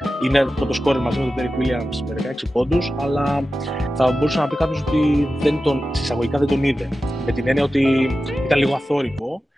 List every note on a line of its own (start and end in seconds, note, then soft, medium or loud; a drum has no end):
0.04 0.21 E3 medium
0.04 0.21 B3 medium
0.04 0.21 D4 medium
0.04 0.22 G#4 medium
0.04 0.19 D#5 medium
0.04 snare loud
0.04 closed hi-hat medium
0.21 0.31 D5 medium
0.31 0.49 C5 medium
0.31 kick medium
0.31 closed hi-hat medium
0.46 0.56 D2 loud
0.46 0.60 A4 medium
0.46 snare soft
0.57 0.95 D2 medium
0.57 0.75 D3 medium
0.57 1.11 A3 medium
0.57 0.75 A3 medium
0.57 1.11 C4 medium
0.57 0.75 C4 medium
0.57 1.11 E4 medium
0.57 1.11 F#4 medium
0.57 0.75 F#4 medium
0.57 0.75 C5 medium
0.57 kick loud
0.57 closed hi-hat medium
0.73 0.85 A4 medium
0.73 closed hi-hat soft
0.85 1.12 E4 medium
0.85 closed hi-hat medium
0.99 1.10 D2 loud
1.11 1.61 C2 medium
1.11 1.28 D3 medium
1.11 1.28 A3 medium
1.11 1.29 C4 medium
1.11 1.29 F#4 medium
1.11 2.70 F#4 loud
1.11 snare loud
1.11 closed hi-hat medium
1.38 1.48 A3 medium
1.38 1.48 C4 medium
1.38 1.48 E4 medium
1.38 1.48 F#4 medium
1.38 closed hi-hat medium
1.53 2.23 A3 medium
1.53 2.23 C4 medium
1.53 2.23 E4 medium
1.53 2.23 F#4 medium
1.65 1.89 D2 loud
1.65 kick loud
1.65 closed hi-hat loud
1.80 closed hi-hat soft
1.92 2.16 D2 medium
1.92 closed hi-hat medium
2.07 closed hi-hat soft
2.18 2.36 D3 medium
2.18 2.36 A3 medium
2.18 2.36 C4 medium
2.18 2.36 F#4 medium
2.18 snare loud
2.18 closed hi-hat medium
2.34 closed hi-hat soft
2.46 kick medium
2.46 closed hi-hat medium
2.61 2.71 B1 loud
2.72 3.10 A1 loud
2.72 2.89 A2 medium
2.72 2.90 G3 medium
2.72 3.26 B3 medium
2.72 3.26 C#4 medium
2.72 2.90 C#4 medium
2.72 3.26 E4 medium
2.72 2.90 E4 loud
2.72 3.26 G4 loud
2.72 kick loud
2.72 closed hi-hat medium
3.00 snare soft
3.00 closed hi-hat medium
3.15 3.25 A1 loud
3.25 3.76 G1 loud
3.25 3.43 A2 medium
3.25 3.43 G3 medium
3.25 3.44 C#4 loud
3.25 3.44 E4 medium
3.25 snare loud
3.25 closed hi-hat medium
3.52 3.63 B3 medium
3.52 3.63 C#4 medium
3.52 3.63 E4 medium
3.52 3.63 G4 loud
3.52 closed hi-hat medium
3.67 4.37 B3 medium
3.67 4.38 C#4 medium
3.67 4.38 E4 medium
3.67 4.38 G4 loud
3.67 closed hi-hat soft
3.80 4.04 A1 loud
3.80 kick loud
3.80 closed hi-hat medium
3.95 closed hi-hat soft
4.06 4.31 A1 medium
4.06 4.25 G3 soft
4.06 4.24 C#4 soft
4.06 4.24 E4 medium
4.06 4.33 E5 loud
4.06 closed hi-hat medium
4.22 closed hi-hat soft
4.33 4.51 A2 medium
4.33 4.51 G3 medium
4.33 4.51 C#4 medium
4.33 4.52 E4 medium
4.33 4.49 E5 medium
4.33 snare loud
4.33 closed hi-hat medium
4.51 4.60 C5 medium
4.60 4.77 C5 medium
4.60 kick medium
4.60 closed hi-hat medium
4.76 4.86 G1 medium
4.76 4.88 A4 medium
4.76 snare soft
4.87 5.25 E1 loud
4.87 5.05 E3 medium
4.87 5.40 B3 medium
4.87 5.05 B3 medium
4.87 5.40 D4 medium
4.87 5.05 D4 medium
4.87 5.40 F#4 medium
4.87 5.41 G#4 medium
4.87 5.05 G#4 medium
4.87 5.02 C5 loud
4.87 kick loud
4.87 closed hi-hat medium
5.03 5.15 G4 loud
5.03 closed hi-hat soft
5.14 5.41 E4 medium
5.14 kick medium
5.14 snare soft
5.14 closed hi-hat medium
5.29 5.40 E1 medium
5.40 5.91 D2 medium
5.40 5.58 E3 medium
5.40 5.58 B3 medium
5.40 5.59 D4 medium
5.40 6.99 E4 medium
5.40 5.59 G#4 medium
5.40 snare loud
5.40 closed hi-hat medium
5.67 5.77 B3 medium
5.67 5.78 D4 medium
5.67 5.78 F#4 medium
5.67 5.78 G#4 medium
5.67 closed hi-hat medium
5.82 6.53 B3 medium
5.82 6.53 D4 medium
5.82 6.53 F#4 medium
5.82 6.53 G#4 medium
5.95 6.19 E1 loud
5.95 kick loud
5.95 closed hi-hat medium
6.10 closed hi-hat soft
6.22 6.46 E1 medium
6.22 closed hi-hat medium
6.37 closed hi-hat soft
6.48 6.73 C#2 medium
6.48 6.66 E3 medium
6.48 6.66 B3 medium
6.48 6.66 D4 medium
6.48 6.67 G#4 medium
6.48 snare loud
6.48 closed hi-hat medium
6.64 closed hi-hat soft
6.76 7.00 B1 medium
6.76 snare medium
6.92 snare medium
7.02 7.40 A1 loud
7.02 7.56 B3 medium
7.02 7.56 C#4 medium
7.02 7.56 E4 medium
7.02 7.56 G4 medium
7.02 kick loud
7.02 crash medium
7.19 snare soft
7.29 kick medium
7.44 7.55 A1 medium
7.56 8.06 G1 medium
7.56 snare loud
7.56 closed hi-hat medium
7.83 7.93 B3 medium
7.83 7.93 C#4 medium
7.83 7.93 E4 medium
7.83 7.93 A4 medium
7.83 7.99 E5 medium
7.98 8.69 B2 medium
7.98 8.69 C#4 medium
7.98 8.69 E4 medium
7.98 8.69 G4 medium
7.98 8.26 A4 medium
8.10 8.35 A1 medium
8.10 kick loud
8.10 closed hi-hat medium
8.28 8.65 C5 medium
8.37 8.62 A1 medium
8.37 kick medium
8.64 9.18 A4 medium
8.64 snare loud
8.64 closed hi-hat medium
9.06 9.17 G1 loud